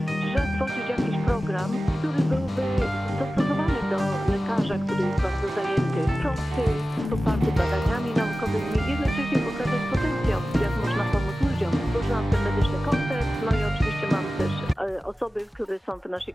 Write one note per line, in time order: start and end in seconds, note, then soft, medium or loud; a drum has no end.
0.00 0.28 D#3 medium
0.08 0.36 D#3 medium
0.08 0.36 G3 medium
0.08 0.36 D#5 medium
0.08 open hi-hat soft
0.23 0.43 G3 medium
0.23 0.43 A#3 medium
0.23 0.43 D#4 medium
0.23 0.43 G4 medium
0.37 0.61 D#2 medium
0.37 0.66 D#3 medium
0.37 0.66 G3 medium
0.37 0.66 G5 loud
0.37 kick loud
0.37 open hi-hat medium
0.53 muted overdriven electric guitar stroke soft
0.67 0.97 D#3 medium
0.67 0.88 G3 medium
0.67 0.97 G3 medium
0.67 0.88 A#3 medium
0.67 0.97 A#3 medium
0.67 0.88 D#4 medium
0.67 0.89 G4 medium
0.67 2.44 G5 medium
0.67 open hi-hat medium
0.98 1.21 D#3 medium
0.98 1.26 D#3 medium
0.98 1.26 G3 medium
0.98 muted overdriven electric guitar stroke soft
0.98 snare medium
0.98 open hi-hat medium
1.13 1.34 G3 medium
1.13 1.33 A#3 medium
1.13 1.33 D#4 medium
1.13 1.33 G4 medium
1.28 1.56 D#3 medium
1.28 1.56 G3 medium
1.28 kick medium
1.28 open hi-hat soft
1.43 1.66 D#3 medium
1.58 1.86 D#3 medium
1.58 1.86 G3 medium
1.58 muted overdriven electric guitar stroke soft
1.58 open hi-hat medium
1.73 1.93 G3 medium
1.73 1.93 A#3 medium
1.73 1.93 D#4 medium
1.73 1.93 G4 medium
1.88 2.34 D#3 medium
1.88 2.16 D#3 medium
1.88 2.17 G3 medium
1.88 2.17 A#3 medium
1.88 kick medium
1.88 open hi-hat soft
2.18 2.46 D#3 medium
2.18 2.46 G3 medium
2.18 snare loud
2.18 open hi-hat medium
2.32 2.44 F2 medium
2.32 muted overdriven electric guitar stroke soft
2.47 3.17 G2 medium
2.47 2.76 G2 medium
2.47 2.77 D3 loud
2.47 2.77 G3 medium
2.47 open hi-hat soft
2.63 2.83 G3 medium
2.63 2.83 A#3 medium
2.63 2.83 D4 medium
2.63 2.82 G4 medium
2.78 3.07 G2 medium
2.78 3.07 D3 medium
2.78 3.07 G3 loud
2.78 3.40 F5 loud
2.78 kick loud
2.78 open hi-hat medium
2.93 muted overdriven electric guitar stroke soft
3.08 3.35 G2 medium
3.08 3.36 D3 medium
3.08 3.28 G3 medium
3.08 3.28 A#3 medium
3.08 3.28 D4 medium
3.08 3.29 G4 medium
3.08 open hi-hat soft
3.37 3.66 G2 medium
3.37 3.66 D3 medium
3.37 3.60 G3 medium
3.37 3.70 D5 medium
3.37 muted overdriven electric guitar stroke soft
3.37 snare loud
3.37 open hi-hat medium
3.53 3.73 G3 medium
3.53 3.73 A#3 medium
3.53 3.73 D4 medium
3.53 3.73 G4 medium
3.68 3.97 G2 medium
3.68 3.97 D3 medium
3.68 3.97 G3 medium
3.68 3.99 A#4 medium
3.68 kick medium
3.68 open hi-hat soft
3.82 4.06 G3 medium
3.98 4.26 G2 medium
3.98 4.26 D3 medium
3.98 4.55 G4 medium
3.98 muted overdriven electric guitar stroke soft
3.98 open hi-hat medium
4.13 4.33 G3 medium
4.13 4.33 A#3 medium
4.13 4.33 D4 medium
4.13 4.32 G4 medium
4.28 4.56 G2 medium
4.28 4.57 D3 medium
4.28 4.63 G3 medium
4.28 4.57 G3 loud
4.28 kick medium
4.28 open hi-hat soft
4.58 4.85 G2 medium
4.58 4.86 D3 medium
4.58 snare loud
4.58 open hi-hat medium
4.73 5.07 G3 medium
4.73 muted overdriven electric guitar stroke soft
4.88 5.15 G2 medium
4.88 5.16 D3 medium
4.88 5.19 A#4 medium
4.88 open hi-hat soft
5.03 5.18 G3 medium
5.03 5.18 A#3 medium
5.03 5.18 D4 medium
5.03 5.18 G4 medium
5.18 5.41 C2 medium
5.18 5.46 C3 medium
5.18 5.47 E3 medium
5.18 5.47 G3 medium
5.18 5.63 G4 medium
5.18 kick loud
5.18 open hi-hat medium
5.33 muted overdriven electric guitar stroke soft
5.48 5.76 C3 medium
5.48 5.67 E3 medium
5.48 5.77 E3 medium
5.48 5.67 G3 medium
5.48 5.77 G3 loud
5.48 5.68 E4 medium
5.48 5.68 G4 medium
5.48 open hi-hat soft
5.65 6.05 G4 medium
5.77 6.23 C3 medium
5.77 6.05 C3 medium
5.77 6.05 E3 medium
5.77 muted overdriven electric guitar stroke soft
5.77 snare medium
5.77 open hi-hat medium
5.93 6.12 E3 medium
5.93 6.12 G3 medium
5.93 6.12 E4 medium
5.93 6.12 G4 medium
6.07 6.35 C3 medium
6.07 6.35 E3 medium
6.07 7.24 A4 medium
6.07 kick medium
6.07 open hi-hat soft
6.22 6.34 C#2 medium
6.36 6.61 D2 medium
6.36 6.66 D3 medium
6.36 6.66 A3 medium
6.36 6.66 D4 medium
6.36 muted overdriven electric guitar stroke soft
6.36 open hi-hat medium
6.52 6.72 F#3 medium
6.52 6.72 A3 medium
6.52 6.72 D4 medium
6.52 6.71 F#4 medium
6.66 7.02 D3 medium
6.66 6.95 D3 medium
6.66 6.96 A3 medium
6.66 6.96 D4 medium
6.66 kick medium
6.66 open hi-hat soft
6.97 7.24 D3 medium
6.97 7.24 A3 medium
6.97 snare medium
7.12 7.26 A1 medium
7.12 muted overdriven electric guitar stroke soft
7.26 7.41 C2 medium
7.26 7.53 D3 medium
7.26 7.54 A3 medium
7.26 snare medium
7.41 7.56 D2 medium
7.41 7.56 F#3 medium
7.41 7.57 A3 medium
7.41 7.57 D4 medium
7.41 7.56 F#4 medium
7.41 snare medium
7.56 7.80 D#2 medium
7.56 7.84 D#3 medium
7.56 9.06 D#3 medium
7.56 7.85 G3 medium
7.56 7.85 A#3 medium
7.56 8.18 A#4 medium
7.56 kick loud
7.56 crash loud
7.86 8.13 D#3 medium
7.86 8.13 G3 medium
7.86 9.35 G3 medium
7.86 kick medium
7.86 open hi-hat medium
8.15 8.43 D#3 medium
8.15 8.43 G3 medium
8.15 9.35 A#3 medium
8.15 8.73 G5 loud
8.15 snare loud
8.15 open hi-hat medium
8.46 8.58 G2 medium
8.46 8.74 D#3 medium
8.46 8.74 G3 medium
8.46 8.75 A#3 medium
8.46 9.04 D#4 medium
8.46 open hi-hat medium
8.75 8.98 D#2 medium
8.75 9.03 D#3 medium
8.75 9.03 G3 medium
8.75 9.95 G4 medium
8.75 9.08 F5 medium
8.75 kick loud
8.75 open hi-hat medium
9.05 9.33 D#3 medium
9.05 9.33 G3 medium
9.05 9.95 D#4 medium
9.05 9.67 D#5 medium
9.05 kick medium
9.05 open hi-hat medium
9.35 9.64 D#3 medium
9.35 9.64 G3 medium
9.35 10.54 A#3 medium
9.35 9.64 A#3 medium
9.35 snare loud
9.35 open hi-hat medium
9.65 9.77 D#3 medium
9.65 9.92 D#3 medium
9.65 9.95 G3 medium
9.65 9.92 G3 medium
9.65 9.97 D5 medium
9.65 open hi-hat medium
9.94 10.06 A#1 loud
9.94 11.43 A#2 medium
9.94 10.23 A#2 medium
9.94 10.23 D3 medium
9.94 10.23 F3 loud
9.94 10.55 C5 medium
9.94 kick loud
9.94 open hi-hat medium
10.24 10.36 G1 loud
10.24 10.51 A#2 medium
10.24 10.51 D3 medium
10.24 11.73 F3 medium
10.24 kick medium
10.24 open hi-hat medium
10.54 10.77 A#1 medium
10.54 10.81 A#2 medium
10.54 10.81 D3 medium
10.54 11.72 A#3 medium
10.54 10.86 A#4 medium
10.54 snare loud
10.54 open hi-hat medium
10.83 11.06 A#2 medium
10.83 11.12 A#2 medium
10.83 11.12 D3 medium
10.83 11.13 F3 medium
10.83 11.43 D4 medium
10.83 open hi-hat medium
10.87 12.01 D5 medium
11.13 11.25 A#1 medium
11.13 11.40 A#2 medium
11.13 11.41 D3 medium
11.13 12.03 A#4 medium
11.13 kick loud
11.13 open hi-hat medium
11.43 11.78 F2 medium
11.43 11.70 A#2 medium
11.43 11.70 D3 medium
11.43 12.03 D4 medium
11.43 kick medium
11.43 open hi-hat medium
11.72 12.00 A#2 medium
11.72 12.01 D3 loud
11.72 12.01 F3 loud
11.72 12.03 A#3 medium
11.72 snare loud
11.72 open hi-hat medium
11.87 11.99 A#1 medium
12.01 12.94 G1 medium
12.01 12.30 G2 medium
12.01 12.31 G2 medium
12.01 12.30 D3 medium
12.01 12.30 G3 medium
12.01 open hi-hat soft
12.31 12.60 G2 medium
12.31 13.81 G2 medium
12.31 12.60 D3 medium
12.31 12.60 G3 medium
12.31 12.94 A#4 medium
12.31 kick loud
12.31 open hi-hat medium
12.61 12.88 G2 medium
12.61 12.89 D3 medium
12.61 14.10 G3 medium
12.61 kick medium
12.61 open hi-hat medium
12.92 13.18 G2 medium
12.92 13.19 D3 medium
12.92 14.08 A#3 medium
12.92 13.53 G5 loud
12.92 snare loud
12.92 open hi-hat medium
13.20 13.32 C2 medium
13.20 13.49 G2 medium
13.20 13.49 D3 medium
13.20 13.49 G3 medium
13.20 13.79 D4 medium
13.20 open hi-hat medium
13.51 13.74 G1 medium
13.51 13.78 G2 medium
13.51 13.78 D3 medium
13.51 14.70 A#4 medium
13.51 13.82 F5 medium
13.51 kick loud
13.51 open hi-hat medium
13.80 14.07 G2 medium
13.80 14.08 D3 medium
13.80 14.70 D4 medium
13.80 14.71 D#5 loud
13.80 kick medium
13.80 open hi-hat medium
14.09 14.38 G2 medium
14.09 14.38 D3 medium
14.09 14.38 G3 medium
14.09 14.69 A#3 medium
14.09 snare loud
14.09 open hi-hat medium
14.39 14.51 G2 medium
14.39 14.67 G2 medium
14.39 14.67 D3 medium
14.39 14.69 G3 medium
14.39 open hi-hat medium
14.69 14.74 F1 loud
14.69 14.74 F3 loud
14.69 14.74 F3 medium
14.69 14.74 C4 medium
14.69 14.74 F4 medium
14.69 kick loud
14.69 open hi-hat medium